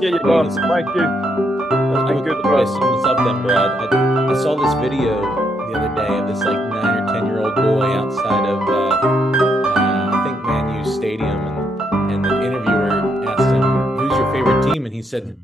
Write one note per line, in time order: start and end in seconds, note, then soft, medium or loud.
0.00 0.12 B4 medium
0.12 0.25 E5 medium
0.12 0.25 E6 medium
0.24 0.56 G2 medium
0.24 0.46 B3 soft
0.24 0.53 D5 soft
0.24 0.53 B5 soft
0.24 0.54 D6 medium
0.57 0.62 G6 medium
0.62 0.82 G3 soft
0.62 0.82 B3 soft
0.62 0.83 G4 soft
0.62 0.84 E5 medium
0.62 0.86 E6 medium
0.87 0.99 D5 medium
0.87 0.99 D6 medium
0.98 1.30 G2 medium
0.98 1.20 B3 soft
0.98 1.22 F5 medium
0.98 1.22 F6 medium
1.23 1.57 E5 soft
1.23 1.59 E6 medium
1.37 1.56 G3 soft
1.37 1.57 B3 soft
1.37 1.57 G4 soft
1.59 1.72 D5 medium
1.59 1.72 D6 medium
1.70 2.02 C3 medium
1.70 1.92 E4 soft
1.70 1.94 E5 medium
1.70 1.94 E6 medium
1.95 2.30 E5 medium
1.95 2.30 C6 medium
1.95 2.32 E6 medium
2.08 2.28 G3 soft
2.08 2.29 C4 soft
2.08 2.29 G4 medium
2.30 2.44 D5 medium
2.30 2.44 D6 medium
2.44 2.76 G2 medium
2.44 2.73 C5 medium
2.44 2.73 G5 medium
2.44 2.75 C6 medium
2.75 2.82 B5 medium
2.81 3.01 G3 medium
2.81 3.01 C4 medium
2.81 3.02 G4 medium
2.81 3.04 C5 medium
2.81 3.05 C6 loud
3.04 3.18 E5 medium
3.04 3.18 E6 loud
3.17 3.49 B2 medium
3.17 3.47 D5 medium
3.17 3.47 B5 medium
3.17 3.48 D6 loud
3.49 3.55 G6 loud
3.55 3.75 G3 medium
3.55 3.76 D4 soft
3.55 3.76 G4 medium
3.55 3.78 E5 medium
3.55 3.79 E6 loud
3.79 3.92 D5 medium
3.79 3.92 D6 medium
3.91 4.23 C3 medium
3.91 4.13 E4 medium
3.91 4.14 F#5 medium
3.91 4.15 F#6 loud
4.16 4.28 E5 medium
4.16 4.29 E6 medium
4.28 4.49 G3 soft
4.28 4.49 C4 medium
4.28 4.49 G4 medium
4.28 4.57 D5 medium
4.28 4.58 D6 medium
4.58 4.65 C6 medium
4.63 4.93 D2 medium
4.63 4.93 D3 medium
4.63 5.21 A4 medium
4.63 5.21 F#5 medium
4.63 5.25 A5 medium
4.99 5.29 A1 medium
4.99 5.29 A2 medium
5.23 5.37 B4 medium
5.23 5.37 B5 medium
5.36 5.57 F#3 soft
5.36 5.57 A3 soft
5.36 5.56 D4 soft
5.36 5.60 C5 medium
5.36 5.61 C6 medium
5.59 5.73 D5 medium
5.59 5.73 D6 medium
5.73 6.03 D2 medium
5.73 6.03 D3 medium
5.73 5.97 F#5 medium
5.73 5.98 F#6 medium
5.97 6.10 E5 medium
5.97 6.11 E6 medium
6.08 6.41 G2 medium
6.08 6.31 B3 soft
6.08 6.38 D5 medium
6.08 6.38 B5 soft
6.08 6.40 D6 medium
6.41 6.48 G6 medium
6.46 6.67 G3 soft
6.46 6.67 B3 soft
6.46 6.67 D4 soft
6.46 6.69 E5 medium
6.46 6.71 E6 medium
6.71 6.84 D5 medium
6.71 6.84 D6 medium
6.83 7.14 G2 medium
6.83 7.05 B3 soft
6.83 7.07 F5 medium
6.83 7.07 F6 medium
7.08 7.42 E5 medium
7.08 7.44 E6 medium
7.20 7.40 G3 soft
7.20 7.41 B3 soft
7.20 7.41 D4 medium
7.44 7.57 D5 medium
7.44 7.57 D6 medium
7.56 7.87 C3 medium
7.56 7.78 E4 soft
7.56 7.79 E5 medium
7.56 7.80 E6 medium
7.81 8.15 E5 medium
7.81 8.16 C6 medium
7.81 8.17 E6 medium
7.93 8.13 G3 soft
7.93 8.14 C4 soft
7.93 8.14 E4 soft
8.17 8.30 D5 medium
8.17 8.30 D6 medium
8.30 8.61 G2 medium
8.30 8.59 C5 medium
8.30 8.58 G5 medium
8.30 8.60 C6 medium
8.61 8.67 B5 medium
8.66 8.86 G3 medium
8.66 8.87 C4 medium
8.66 8.87 E4 medium
8.66 8.89 C5 medium
8.66 8.90 C6 medium
8.91 9.03 E5 medium
8.91 9.03 E6 loud
9.02 9.33 C3 medium
9.02 9.24 D#4 medium
9.02 9.31 D#5 medium
9.02 9.31 C6 medium
9.02 9.32 D#6 loud
9.34 9.39 G6 loud
9.39 9.59 G3 medium
9.39 9.60 C4 medium
9.39 9.60 G4 medium
9.39 9.62 D#5 medium
9.39 9.62 D#6 loud
9.64 9.76 D5 medium
9.64 9.76 D6 loud
9.76 10.06 G2 medium
9.76 9.97 B3 medium
9.76 10.04 F#5 medium
9.76 10.04 D6 medium
9.76 10.05 F#6 loud
10.07 10.13 E6 medium
10.12 10.32 G3 soft
10.12 10.32 B3 medium
10.12 10.32 G4 medium
10.12 10.40 D5 medium
10.12 10.40 B5 medium
10.12 10.42 D6 loud
10.44 10.79 D2 medium
10.44 10.49 C6 medium
10.44 11.57 D6 medium
10.49 11.53 D5 medium
10.49 11.53 B5 medium
10.85 11.04 G3 soft
10.85 11.05 B3 soft
10.85 11.05 G4 soft
11.20 11.51 D2 medium
11.20 11.42 F#3 soft
11.56 11.76 F#3 soft
11.56 11.76 A3 soft
11.56 11.77 A4 soft
11.80 11.92 E5 soft
11.80 11.93 E6 medium
11.92 12.23 G1 medium
11.92 12.23 G2 medium
11.92 12.21 D5 soft
11.92 12.21 B5 medium
11.92 12.22 D6 medium
12.24 12.30 G6 medium
12.29 12.49 G3 soft
12.29 12.49 B3 soft
12.29 12.50 G4 soft
12.29 12.52 E5 medium
12.29 12.53 E6 medium
12.54 12.66 D5 medium
12.54 12.66 D6 medium
12.66 12.97 G1 medium
12.66 12.97 G2 medium
12.66 12.88 F5 medium
12.66 12.90 F6 medium
12.90 13.24 E5 medium
12.90 13.26 E6 medium
13.03 13.22 G3 soft
13.03 13.23 B3 soft
13.03 13.23 G4 medium
13.26 13.38 D5 medium
13.26 13.39 D6 medium
13.38 13.69 C2 medium
13.38 13.69 C3 medium
13.38 13.61 E5 medium
13.38 13.61 E6 medium
13.62 13.96 E5 medium
13.62 13.96 C6 medium
13.62 13.98 E6 medium
13.74 13.94 G3 soft
13.74 13.95 C4 soft
13.74 13.95 G4 medium
13.98 14.11 D5 medium
13.98 14.11 D6 medium
14.10 14.42 G1 medium
14.10 14.42 G2 medium
14.10 14.39 C5 medium
14.10 14.39 G5 medium
14.10 14.41 C6 medium
14.41 14.47 B5 medium
14.46 14.74 C2 medium
14.46 14.74 C3 medium
14.46 14.69 C5 medium
14.46 14.70 C6 loud
14.70 14.74 E6 medium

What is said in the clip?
You, way to, Thank you. That been good. To sum this up, then, Brad. I I saw this video the other day of this like nine or ten year old boy outside of uh, uh, I think Man U Stadium, and and an interviewer asked him, "Who's your favorite team?" And he said.